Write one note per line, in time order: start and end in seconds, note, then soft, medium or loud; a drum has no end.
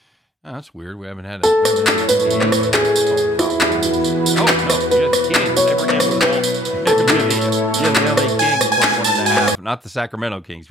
1.43 3.16 A2 medium
1.43 3.16 A3 medium
1.43 3.16 E4 medium
1.43 2.00 A4 medium
1.43 3.16 C#5 medium
1.43 tambourine soft
1.65 cross-stick medium
1.65 tambourine medium
1.76 tambourine soft
1.87 clap loud
1.87 tambourine soft
1.98 tambourine soft
2.09 2.65 B4 medium
2.09 tambourine medium
2.20 tambourine soft
2.30 tambourine soft
2.41 cross-stick medium
2.41 clap soft
2.52 cross-stick medium
2.52 tambourine medium
2.63 tambourine soft
2.74 3.30 G#4 medium
2.74 clap loud
2.74 tambourine soft
2.85 tambourine soft
2.96 tambourine medium
3.06 tambourine soft
3.17 4.90 E2 medium
3.17 4.90 E3 medium
3.17 4.90 F#4 medium
3.17 6.62 B4 medium
3.17 tambourine soft
3.39 4.83 E4 medium
3.39 cross-stick medium
3.39 tambourine medium
3.50 tambourine soft
3.61 clap loud
3.61 tambourine soft
3.72 tambourine soft
3.83 tambourine medium
3.93 tambourine soft
4.04 tambourine soft
4.26 tambourine medium
4.37 clap soft
4.37 tambourine soft
4.48 clap loud
4.48 tambourine soft
4.59 tambourine soft
4.70 cross-stick medium
4.70 tambourine medium
4.80 tambourine soft
4.91 6.64 B2 medium
4.91 6.64 F#3 medium
4.91 6.63 E4 medium
4.91 5.48 B4 medium
4.91 tambourine soft
5.13 cross-stick medium
5.13 tambourine medium
5.24 tambourine soft
5.35 clap loud
5.35 tambourine soft
5.46 tambourine soft
5.57 6.13 C#5 medium
5.57 tambourine medium
5.67 tambourine soft
5.78 tambourine soft
5.89 cross-stick medium
5.89 clap soft
6.00 cross-stick medium
6.00 tambourine medium
6.11 tambourine soft
6.22 6.78 B4 medium
6.22 clap loud
6.22 tambourine soft
6.33 tambourine soft
6.43 tambourine medium
6.54 tambourine soft
6.65 8.37 A2 medium
6.65 8.37 A3 medium
6.65 8.37 E4 medium
6.65 8.37 C#5 medium
6.65 tambourine soft
6.87 8.30 A4 medium
6.87 cross-stick medium
6.87 tambourine medium
6.98 tambourine soft
7.09 clap loud
7.09 tambourine soft
7.20 tambourine soft
7.30 tambourine medium
7.41 tambourine soft
7.52 tambourine soft
7.74 tambourine medium
7.85 clap soft
7.85 tambourine soft
7.96 clap loud
7.96 tambourine soft
8.06 tambourine soft
8.17 cross-stick medium
8.17 tambourine medium
8.28 tambourine soft
8.39 9.55 G#2 medium
8.39 9.55 G#3 medium
8.39 9.55 F#4 medium
8.39 9.55 B4 medium
8.39 8.61 G#5 medium
8.39 tambourine soft
8.61 cross-stick medium
8.61 tambourine medium
8.72 8.93 G#5 medium
8.72 tambourine soft
8.83 clap loud
8.83 tambourine soft
8.93 tambourine soft
9.04 9.19 A5 medium
9.04 tambourine medium
9.15 tambourine soft
9.26 9.47 G#5 medium
9.26 tambourine soft
9.37 cross-stick medium
9.37 clap soft
9.48 cross-stick medium
9.48 tambourine medium